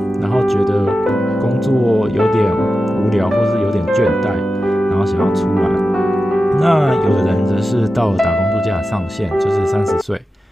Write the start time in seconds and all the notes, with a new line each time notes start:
Already playing: G2 F#3 B3 F#4 G4 B4
0.32 G4
0.88 A4
1.07 A2 G3 C4 B4
2.19 A4
2.57 A2 G3 C4
3.31 D5
3.88 C5
4.07 G2 B3 F#4 B4
4.63 G4
5.20 G2 F#3 B3 A4
5.57 G4
5.94 F#4
6.31 G4
6.87 A4
7.06 A2 G3 C4 A4
8.19 E5
9.31 G4
9.88 A4